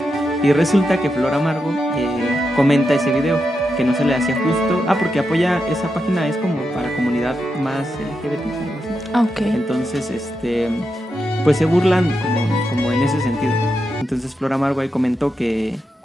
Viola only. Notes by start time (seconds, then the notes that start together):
0.00 D4
0.55 D4
1.09 D4
1.64 D4
2.19 B3
2.73 B3
3.28 B3
3.82 B3
4.37 A3
4.91 A3
5.46 A3
6.02 A3
6.56 D3
7.11 D3
7.67 D#3
8.23 E3
8.81 A3
9.39 A3
9.96 A3
10.53 A3
11.11 C#4
11.38 C#4
11.66 C#4
11.95 C#4
12.22 C#4
12.50 C#4
12.78 C#4
13.06 C#4
13.34 D4
13.62 D4
13.90 D4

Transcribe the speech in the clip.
Y resulta que Flor Amargo eh, comenta ese video, que no se le hacía justo. Ah, porque apoya, esa página es como para comunidad más LGBT, algo así. Ah, ok. Entonces, este, pues se burlan como, como en ese sentido. Entonces Flor Amargo ahí comentó que,